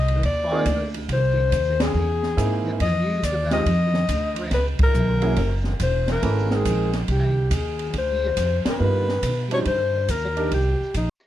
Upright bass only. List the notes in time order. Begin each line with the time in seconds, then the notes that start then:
Already playing: C2
0.23 D#2
0.66 D2
1.09 C2
1.52 D#2
1.94 E2
2.37 G#2
2.80 F2
3.23 D#2
3.66 F2
4.09 D2
4.51 C#2
4.79 muted upright bass stroke
4.94 B1
5.37 F#1
5.80 E1
6.22 G#1
6.65 A#1
7.08 C2
7.51 D#2
7.94 D2
8.37 F2
8.65 muted upright bass stroke
8.80 G2
9.22 B2
9.66 G2
10.09 D#2
10.52 C2
10.81 muted upright bass stroke
10.94 A#1